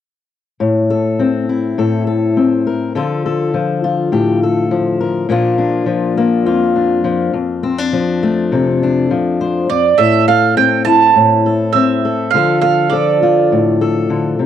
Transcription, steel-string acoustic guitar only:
0.60 1.77 A2 medium
0.90 1.78 A4 soft
1.19 2.36 C4 soft
1.49 2.92 E4 soft
1.78 2.92 A2 medium
1.78 2.06 A4 soft
2.07 2.66 A4 soft
2.37 2.92 C4 soft
2.67 2.92 A#4 soft
2.95 5.26 D3 medium
2.95 3.53 F3 soft
2.95 3.83 F4 soft
2.95 3.24 A4 medium
3.26 4.12 A4 medium
3.54 4.71 F3 soft
3.84 5.31 F4 soft
4.12 5.26 A2 medium
4.12 4.42 G4 soft
4.43 5.00 A4 soft
4.71 5.29 F3 soft
5.00 5.26 A#4 soft
5.29 6.47 A#2 medium
5.29 5.86 F3 soft
5.29 6.16 A#3 medium
5.29 5.58 D4 medium
5.29 6.46 F4 medium
5.58 6.74 D4 soft
5.86 7.03 F3 medium
6.17 7.31 A#3 medium
6.46 7.32 F2 medium
6.46 8.52 F4 soft
6.76 7.31 D4 soft
7.04 7.31 F3 medium
7.33 9.68 F2 medium
7.63 7.78 C4 medium
7.78 8.81 D4 soft
7.93 9.09 F3 medium
8.23 9.66 A3 soft
8.52 9.11 C3 medium
8.52 9.40 A4 soft
8.83 9.67 D4 medium
9.11 9.66 F3 soft
9.41 9.66 C5 medium
9.70 9.97 F2 medium
9.98 11.15 A2 medium
9.98 10.28 A4 medium
10.28 10.57 A4 medium
10.57 11.74 C4 soft
10.57 11.45 A4 soft
10.87 12.30 E4 soft
11.16 12.30 A2 soft
11.46 12.04 A4 soft
11.75 12.30 C4 medium
12.05 12.31 A4 soft
12.34 14.08 D3 medium
12.34 12.92 F3 soft
12.34 13.22 F4 soft
12.34 12.62 A4 medium
12.63 12.91 A4 medium
12.92 14.45 F3 soft
12.92 13.80 A4 medium
13.22 14.45 F4 soft
13.52 14.45 A2 medium
13.81 14.45 A4 soft
14.10 14.39 D3 soft
14.39 14.45 C3 soft

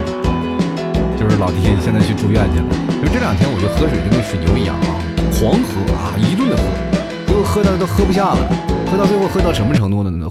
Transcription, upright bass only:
0.08 muted upright bass stroke medium
0.25 0.62 E2 loud
0.77 muted upright bass stroke medium
0.95 1.32 B1 medium
1.48 muted upright bass stroke medium
1.65 2.02 E2 loud
2.18 muted upright bass stroke medium
2.36 2.73 B1 medium
2.89 muted upright bass stroke medium
3.07 3.44 E2 loud
3.60 muted upright bass stroke medium
3.78 4.14 B1 medium
4.30 muted upright bass stroke medium
4.48 4.84 E2 loud
5.00 muted upright bass stroke medium
5.18 5.54 B1 medium
5.71 muted upright bass stroke medium
5.88 6.25 E2 loud
6.40 muted upright bass stroke medium
6.58 6.95 B1 medium
7.10 muted upright bass stroke medium
7.28 7.40 E2 loud
7.45 muted upright bass stroke medium
7.63 7.78 D#2 medium
7.81 muted upright bass stroke medium
7.99 8.13 C#2 medium
8.33 8.48 B1 medium
8.50 muted upright bass stroke medium
8.69 9.06 A1 loud
9.21 muted upright bass stroke medium
9.39 9.76 E1 medium

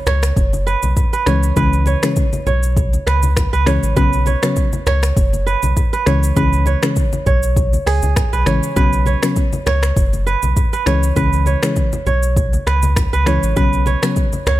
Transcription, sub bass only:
0.07 0.32 C#2 medium
0.36 0.76 F#1 loud
0.83 0.95 B1 loud
1.27 1.52 C#2 loud
1.57 1.96 C#2 loud
2.47 2.98 B1 medium
3.07 3.46 C#2 medium
3.53 3.79 C#2 medium
3.83 3.95 A1 medium
3.97 4.36 B1 loud
4.87 5.12 C#2 medium
5.17 5.56 F#1 loud
5.63 5.75 B1 medium
6.07 6.32 C#2 loud
6.37 6.76 C#2 loud
7.26 7.78 B1 loud
7.86 8.01 C#2 loud
8.03 8.15 C#2 medium
8.33 8.45 B1 medium
8.47 8.61 A1 loud
8.76 9.16 B1 loud
9.67 9.92 C#2 medium
9.96 10.36 F#1 loud
10.43 10.55 B1 loud
10.86 11.12 C#2 loud
11.16 11.56 C#2 medium
12.07 12.58 B1 medium
12.67 13.06 C#2 medium
13.13 13.39 C#2 medium
13.43 13.55 A1 medium
13.57 13.96 B1 loud
14.47 14.59 C#2 medium

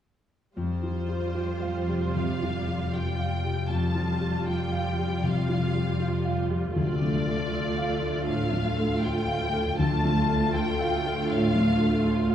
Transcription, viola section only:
0.56 3.66 G3 soft
0.56 3.66 F4 soft
3.71 6.74 G3 soft
3.71 6.74 F4 soft
6.77 9.78 A3 soft
6.77 9.75 F4 soft
9.79 12.34 A3 soft
9.79 12.34 F4 soft

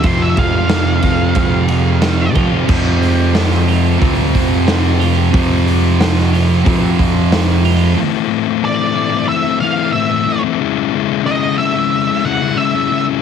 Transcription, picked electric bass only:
0.04 0.34 F2 medium
0.38 1.00 F2 loud
1.03 1.33 F2 medium
1.36 2.36 F2 medium
2.36 2.51 F3 medium
2.69 3.97 F2 medium
4.02 4.31 D2 medium
4.34 5.29 F2 medium
5.34 6.62 F2 loud
6.66 6.96 F2 medium
6.99 7.94 F2 medium

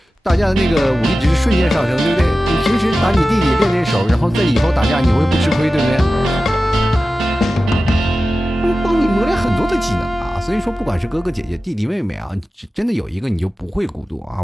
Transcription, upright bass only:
0.30 0.70 F1 loud
0.78 1.01 A1 loud
1.05 1.22 A#1 medium
1.25 1.65 C2 medium
1.72 2.12 G1 medium
2.19 2.60 F1 loud
2.67 2.90 G1 medium
2.93 3.11 F1 medium
3.14 3.55 C2 loud
3.62 4.02 A#1 medium
4.09 4.49 A#1 loud
4.56 4.79 C2 medium
4.83 5.00 D2 medium
5.04 5.44 F2 medium
5.51 5.92 G1 medium
5.99 6.39 F1 loud
6.46 6.73 G1 medium
6.73 6.90 A1 medium
6.94 7.34 C2 medium
7.41 7.81 G1 loud
7.89 11.58 F1 medium

